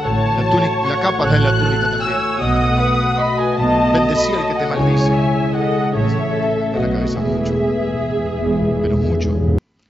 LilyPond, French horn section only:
\new Staff \with { instrumentName = "French horn section" } { \time 3/4 \key e \major \tempo 4 = 150 << { fis'2.~ | fis'2. | fis'2.~ | fis'2. |
e'2. | cis'2 b4 | b2.~ | b2~ b8 r8 | } \\ { a2.~ | a2. | a2.~ | a2. |
gis2. | a2.~ | a2 gis4~ | gis2~ gis8 r8 | } >> }